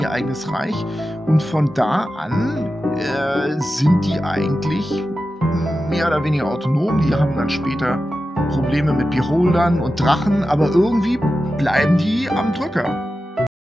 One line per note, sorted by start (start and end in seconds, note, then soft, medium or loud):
0.00 0.24 G1 soft
0.00 0.24 G2 soft
0.00 0.19 G3 soft
0.00 0.19 B3 soft
0.00 0.12 G4 soft
0.00 0.24 F5 soft
0.00 0.38 B5 soft
0.20 0.68 G3 soft
0.20 0.68 B3 soft
0.20 0.62 G4 soft
0.48 0.73 B5 soft
0.72 1.24 A1 soft
0.72 1.24 A2 medium
0.72 1.14 C6 soft
0.98 1.42 E5 soft
1.27 1.77 G3 soft
1.27 1.77 C4 soft
1.27 1.71 G4 soft
1.54 1.96 C6 soft
1.82 2.28 G3 soft
1.82 2.28 C4 soft
1.82 2.22 G4 soft
2.07 2.31 C6 soft
2.31 2.82 A1 soft
2.31 2.82 A2 medium
2.31 2.73 B5 soft
2.56 2.99 D#5 soft
2.83 3.32 F#3 soft
2.83 3.32 B3 soft
2.83 3.32 D#4 medium
2.83 3.26 F#4 soft
3.09 3.50 B5 soft
3.34 3.80 F#3 soft
3.34 3.81 B3 soft
3.34 3.81 D#4 soft
3.34 3.75 F#4 soft
3.61 3.85 B5 soft
3.86 4.36 G1 medium
3.86 4.36 G2 medium
3.86 4.27 B5 medium
4.11 4.54 E5 soft
4.36 4.85 G3 medium
4.36 4.86 B3 medium
4.36 4.79 G4 soft
4.65 5.05 B5 medium
4.90 5.35 G3 soft
4.90 5.36 B3 soft
4.90 5.30 G4 soft
5.16 5.40 B5 medium
5.41 5.89 E1 medium
5.41 5.89 E2 medium
5.41 5.80 C6 medium
5.66 6.06 E5 medium
5.91 6.37 G3 medium
5.91 6.37 C4 medium
5.91 6.31 G4 medium
6.17 6.56 C6 medium
6.42 6.85 G3 soft
6.42 6.85 C4 soft
6.42 6.80 G4 soft
6.64 6.88 C6 medium
6.88 7.37 D#1 medium
6.88 7.37 D#2 medium
6.88 7.28 C#6 medium
7.12 7.54 C#5 medium
7.37 7.85 G3 medium
7.37 7.86 C#4 medium
7.37 7.79 G4 medium
7.63 8.04 C#6 medium
7.89 8.35 G3 soft
7.89 8.35 C#4 soft
7.89 8.29 G4 medium
8.12 8.38 C#6 medium
8.36 8.89 D1 medium
8.36 8.89 D2 medium
8.36 8.79 A5 medium
8.63 9.08 D5 medium
8.89 9.42 A3 medium
8.89 9.43 D4 medium
8.89 9.36 F#4 medium
9.17 9.46 A5 soft
9.46 10.01 E1 medium
9.46 10.01 E2 medium
9.46 9.98 G3 soft
9.46 9.99 C4 soft
9.46 9.91 C6 medium
9.74 10.03 C5 soft
10.02 10.60 D1 medium
10.02 10.60 D2 medium
10.02 10.49 B5 medium
10.31 10.80 D5 medium
10.61 11.17 G3 soft
10.61 11.17 B3 soft
10.61 11.09 G4 soft
10.92 11.21 B5 soft
11.22 11.75 D1 medium
11.22 11.75 D2 medium
11.22 11.73 F#3 soft
11.22 11.73 A3 soft
11.22 11.67 A5 soft
11.53 11.75 D5 soft
11.76 12.30 G2 medium
11.76 12.31 D5 medium
12.30 12.82 G3 medium
12.30 12.82 B3 medium
12.30 12.83 G4 medium
12.30 12.85 G5 medium
12.85 13.35 G3 soft
12.85 13.35 B3 soft
12.85 13.35 G4 soft
12.85 13.38 F#5 medium
13.37 13.47 B2 medium
13.37 13.47 E5 medium